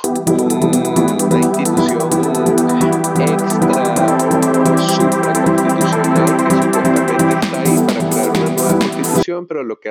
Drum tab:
HH |xxxxxxxxxxxxxxxx|xxxxxxxxxxxxxxxx|xxxxxxxxxxxxxxxx|xxxxxxxxxxxxxxxx|
SH |----------------|----------------|----------------|----------------|
SD |----------------|----------------|----------------|----------------|
BD |----------------|----------------|----------------|----------------|

HH |xxoxxxoxxxoxxxox|
SH |x-xxx-xxx-xxx-xx|
SD |o---o---o---o---|
BD |o---o---o---o---|